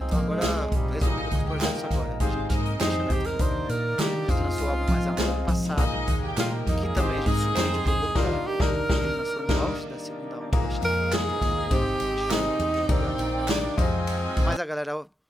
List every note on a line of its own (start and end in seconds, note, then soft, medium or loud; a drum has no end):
0.00 2.18 F3 medium
0.00 1.00 G#3 medium
0.00 0.17 C4 medium
0.00 0.24 C4 medium
0.00 1.00 C4 medium
0.00 0.24 D#4 medium
0.00 2.18 D#4 medium
0.00 0.24 F4 medium
0.00 0.24 G#4 medium
0.11 0.36 F3 loud
0.11 kick medium
0.11 closed hi-hat medium
0.11 tambourine medium
0.16 0.29 A#3 medium
0.30 0.77 G#3 medium
0.41 0.66 C2 medium
0.41 0.76 C4 medium
0.41 0.76 D#4 medium
0.41 0.76 F4 medium
0.41 0.76 G#4 medium
0.41 snare loud
0.41 clap medium
0.41 closed hi-hat medium
0.41 tambourine medium
0.72 0.96 B1 medium
0.72 1.33 G3 medium
0.72 kick medium
0.72 closed hi-hat medium
1.01 1.26 A#1 loud
1.01 1.87 A#2 medium
1.01 3.38 G#3 medium
1.01 1.36 A#3 medium
1.01 2.20 A#3 medium
1.01 1.44 D#4 loud
1.01 1.36 D#4 medium
1.01 1.36 F4 medium
1.01 1.36 G#4 medium
1.01 1.43 D#5 loud
1.01 kick loud
1.01 closed hi-hat medium
1.31 1.68 D2 medium
1.31 1.55 G#3 medium
1.31 1.55 G#4 medium
1.31 kick medium
1.31 closed hi-hat medium
1.31 tambourine soft
1.46 1.88 G4 medium
1.46 1.88 G5 medium
1.61 1.95 A#3 medium
1.61 2.17 A#3 medium
1.61 1.95 D#4 medium
1.61 1.95 F4 medium
1.61 1.95 A#4 medium
1.61 2.17 A#4 medium
1.61 snare loud
1.61 clap medium
1.61 closed hi-hat medium
1.61 tambourine medium
1.91 2.03 D#2 medium
1.91 kick medium
1.91 snare soft
1.91 closed hi-hat medium
1.91 tambourine medium
2.05 2.18 A#1 medium
2.20 2.45 G#1 loud
2.20 3.06 G#2 medium
2.20 2.44 C4 medium
2.20 2.55 C4 medium
2.20 3.39 C4 medium
2.20 2.55 D#4 medium
2.20 3.39 D#4 medium
2.20 2.45 F4 medium
2.20 2.55 G4 medium
2.20 2.55 G#4 loud
2.20 2.44 C5 loud
2.20 2.45 F5 loud
2.20 kick medium
2.20 closed hi-hat medium
2.20 tambourine soft
2.50 2.74 G#2 loud
2.50 2.74 A#3 medium
2.50 2.74 D#4 medium
2.50 2.74 A#4 loud
2.50 2.75 D#5 loud
2.50 kick medium
2.50 closed hi-hat medium
2.50 tambourine soft
2.65 closed hi-hat soft
2.80 3.04 F2 medium
2.80 3.22 C4 loud
2.80 3.15 C4 medium
2.80 3.15 D#4 medium
2.80 3.13 D#4 medium
2.80 3.15 G4 medium
2.80 3.15 G#4 medium
2.80 3.22 C5 loud
2.80 snare loud
2.80 clap medium
2.80 closed hi-hat medium
2.80 tambourine medium
3.10 3.34 E2 medium
3.10 3.28 G4 loud
3.10 kick medium
3.10 closed hi-hat medium
3.24 3.43 A#4 medium
3.24 snare soft
3.24 closed hi-hat soft
3.39 3.64 D#2 loud
3.39 4.25 D#3 medium
3.39 4.29 D#3 medium
3.39 4.29 A#3 medium
3.39 3.74 D4 medium
3.39 3.74 D#4 medium
3.39 3.74 G4 medium
3.39 3.74 A#4 medium
3.39 3.71 C5 loud
3.39 4.29 D5 medium
3.39 kick loud
3.39 closed hi-hat medium
3.39 tambourine soft
3.69 3.93 A#2 medium
3.69 4.02 A#4 loud
3.69 closed hi-hat medium
3.69 tambourine soft
3.98 4.23 D#3 loud
3.98 4.29 D4 medium
3.98 4.27 D#4 medium
3.98 4.29 G4 medium
3.98 4.32 G4 loud
3.98 4.29 A#4 medium
3.98 snare loud
3.98 clap medium
3.98 closed hi-hat medium
3.98 tambourine medium
4.28 4.53 F2 medium
4.28 6.94 F3 medium
4.28 8.11 G#3 medium
4.28 5.00 C4 medium
4.28 5.76 C4 medium
4.28 5.00 D#4 medium
4.28 8.11 D#4 medium
4.28 5.00 F4 medium
4.28 5.78 F4 loud
4.28 5.00 G#4 medium
4.28 kick loud
4.28 closed hi-hat medium
4.28 tambourine medium
4.58 4.83 C2 loud
4.58 closed hi-hat medium
4.58 tambourine soft
4.87 5.12 F3 medium
4.87 kick medium
4.87 closed hi-hat medium
4.87 tambourine medium
5.17 5.42 C2 loud
5.17 5.52 C4 medium
5.17 5.52 D#4 medium
5.17 5.52 F4 medium
5.17 5.52 G#4 medium
5.17 snare loud
5.17 clap medium
5.17 closed hi-hat medium
5.17 tambourine medium
5.48 5.72 F3 medium
5.48 kick medium
5.48 closed hi-hat medium
5.62 snare soft
5.62 closed hi-hat soft
5.77 6.02 A#1 loud
5.77 6.62 A#2 medium
5.77 6.12 A#3 medium
5.77 6.96 A#3 medium
5.77 6.12 D#4 medium
5.77 6.20 D#4 loud
5.77 6.12 F4 medium
5.77 6.12 G#4 medium
5.77 6.20 D#5 loud
5.77 kick loud
5.77 closed hi-hat medium
5.77 tambourine soft
6.07 6.32 D#2 medium
6.07 6.31 G#3 medium
6.07 6.31 G#4 loud
6.07 kick loud
6.07 closed hi-hat medium
6.07 tambourine medium
6.23 6.64 G4 medium
6.23 6.64 G5 medium
6.37 6.61 A#2 loud
6.37 6.71 A#3 medium
6.37 6.93 A#3 medium
6.37 6.71 D#4 medium
6.37 6.71 F4 medium
6.37 6.53 F4 medium
6.37 6.71 G4 medium
6.37 6.93 A#4 loud
6.37 snare loud
6.37 clap medium
6.37 closed hi-hat loud
6.37 tambourine medium
6.67 6.91 F2 medium
6.67 6.85 D#4 medium
6.67 kick medium
6.67 snare soft
6.67 closed hi-hat medium
6.67 tambourine medium
6.84 6.99 G#4 medium
6.96 7.21 G#1 loud
6.96 7.81 G#2 medium
6.96 8.14 D#3 medium
6.96 8.14 C4 medium
6.96 7.31 C4 medium
6.96 7.21 C4 medium
6.96 7.31 D#4 medium
6.96 7.20 F4 medium
6.96 7.31 G4 medium
6.96 7.29 G4 medium
6.96 7.31 G#4 medium
6.96 7.20 C5 loud
6.96 7.21 F5 loud
6.96 kick medium
6.96 closed hi-hat medium
6.96 tambourine medium
7.26 7.50 G#2 medium
7.26 7.50 A#3 medium
7.26 7.50 D#4 loud
7.26 7.86 G#4 loud
7.26 7.51 A#4 loud
7.26 7.50 D#5 loud
7.26 kick medium
7.26 closed hi-hat medium
7.26 tambourine medium
7.42 closed hi-hat soft
7.55 7.80 F2 medium
7.55 7.90 C4 medium
7.55 7.98 C4 loud
7.55 7.90 D#4 medium
7.55 7.90 G4 medium
7.55 7.90 A#4 medium
7.55 7.98 C5 loud
7.55 snare loud
7.55 clap medium
7.55 closed hi-hat medium
7.55 tambourine medium
7.86 8.10 E2 medium
7.86 8.18 G#4 loud
7.86 kick loud
7.86 closed hi-hat medium
8.01 snare soft
8.15 8.36 D#2 loud
8.15 8.35 D#3 loud
8.15 10.50 D#3 medium
8.15 10.50 G3 medium
8.15 10.50 A#3 medium
8.15 8.35 D4 loud
8.15 10.50 D4 medium
8.15 8.35 D#4 loud
8.15 8.48 F4 medium
8.15 8.35 G4 loud
8.15 8.35 A#4 loud
8.15 kick loud
8.15 snare loud
8.15 crash medium
8.47 8.63 G4 loud
8.60 8.80 D#2 loud
8.60 8.80 D4 loud
8.60 8.80 D#4 loud
8.60 8.80 G4 loud
8.60 8.80 A#4 loud
8.60 10.09 A#4 loud
8.60 kick loud
8.60 snare loud
8.89 9.10 D#2 loud
8.89 9.09 D4 loud
8.89 9.10 D#4 loud
8.89 9.09 G4 loud
8.89 9.10 A#4 loud
8.89 kick loud
8.89 snare loud
9.49 9.69 D#2 loud
9.49 9.69 D#3 loud
9.49 9.69 D4 loud
9.49 9.69 D#4 loud
9.49 9.69 G4 loud
9.49 9.69 A#4 loud
9.49 kick loud
9.49 snare loud
9.49 crash medium
10.52 10.77 A#1 loud
10.52 11.38 A#2 medium
10.52 11.69 F3 medium
10.52 12.87 G#3 medium
10.52 11.68 A#3 medium
10.52 11.70 A#3 medium
10.52 10.87 A#3 medium
10.52 12.87 D#4 medium
10.52 10.87 D#4 medium
10.52 10.87 F4 medium
10.52 11.69 G#4 medium
10.52 10.87 G#4 medium
10.52 10.87 A#4 loud
10.52 11.68 F5 medium
10.52 kick loud
10.52 ride medium
10.82 11.30 F2 medium
10.82 11.11 A#4 loud
10.82 ride medium
10.82 tambourine soft
11.12 11.46 A#3 medium
11.12 11.46 D#4 medium
11.12 11.46 F4 medium
11.12 11.46 G#4 medium
11.12 11.75 G#4 loud
11.12 11.46 A#4 medium
11.12 snare loud
11.12 clap loud
11.12 ride medium
11.12 tambourine medium
11.41 11.66 D#2 medium
11.41 kick medium
11.41 snare soft
11.41 ride medium
11.41 tambourine medium
11.71 11.95 G#1 loud
11.71 12.56 G#2 medium
11.71 12.05 G#3 medium
11.71 12.05 C4 medium
11.71 12.87 C4 medium
11.71 12.88 C4 medium
11.71 12.05 D#4 medium
11.71 12.87 G4 medium
11.71 12.05 G4 medium
11.71 12.34 G4 loud
11.71 12.05 C5 medium
11.71 12.87 D#5 medium
11.71 kick medium
11.71 ride medium
11.71 tambourine medium
12.00 12.49 G#1 medium
12.00 ride medium
12.00 tambourine medium
12.30 12.64 C4 medium
12.30 12.64 D#4 medium
12.30 12.93 D#4 loud
12.30 12.64 G4 medium
12.30 12.64 G#4 medium
12.30 12.64 A#4 medium
12.30 snare loud
12.30 clap medium
12.30 ride medium
12.30 tambourine loud
12.59 12.83 E2 medium
12.59 ride medium
12.74 snare soft
12.74 ride soft
12.89 13.13 D#2 loud
12.89 13.74 D#3 medium
12.89 13.77 D#3 medium
12.89 13.77 A#3 medium
12.89 13.51 C4 loud
12.89 13.23 D4 medium
12.89 13.23 D#4 medium
12.89 13.76 D#4 medium
12.89 13.23 G4 medium
12.89 13.23 A#4 medium
12.89 13.23 D5 medium
12.89 13.76 D5 medium
12.89 13.77 D5 medium
12.89 13.76 G5 loud
12.89 kick loud
12.89 ride medium
13.18 13.67 A#1 medium
13.18 ride medium
13.18 tambourine medium
13.48 13.78 D4 medium
13.48 13.82 D4 medium
13.48 13.76 D#4 medium
13.48 13.76 G4 medium
13.48 13.78 A#4 medium
13.48 13.78 D5 medium
13.48 snare loud
13.48 clap loud
13.48 ride medium
13.48 tambourine medium
13.77 14.26 F2 medium
13.77 14.57 F3 medium
13.77 14.57 G#3 medium
13.77 14.57 C4 medium
13.77 14.48 D#4 medium
13.77 14.57 D#4 medium
13.77 14.57 F4 medium
13.77 14.48 F4 medium
13.77 13.84 G4 medium
13.77 14.48 C5 medium
13.77 14.48 D#5 loud
13.77 14.57 D#5 medium
13.77 14.57 G#5 loud
13.77 kick loud
13.77 ride medium
13.77 tambourine medium
13.84 14.52 G#4 medium
14.07 ride medium
14.07 tambourine medium
14.37 14.57 A#1 loud
14.37 kick loud
14.37 ride medium
14.37 tambourine medium
14.52 ride soft